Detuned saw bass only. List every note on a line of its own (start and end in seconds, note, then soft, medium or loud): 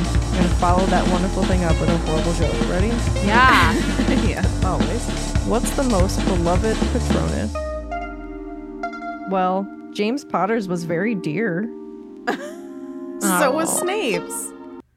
0.05 0.58 A#1 loud
0.60 0.96 F1 medium
0.96 1.50 F1 loud
1.52 2.05 A#1 loud
2.06 2.78 F1 medium
2.80 2.96 F1 medium
2.97 3.51 A#1 loud
3.52 4.24 G1 medium
4.43 4.97 G1 loud
4.99 5.71 D1 medium
5.72 5.89 D1 loud
5.90 6.44 G1 loud
6.45 6.83 D1 medium
6.82 7.35 D2 loud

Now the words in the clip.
I'm gonna follow that wonderful thing up with a horrible joke. Ready? Yeah. yes, always. What's the most beloved Patronus? Well, James Potter's was very dear. So was Oh. Snape's.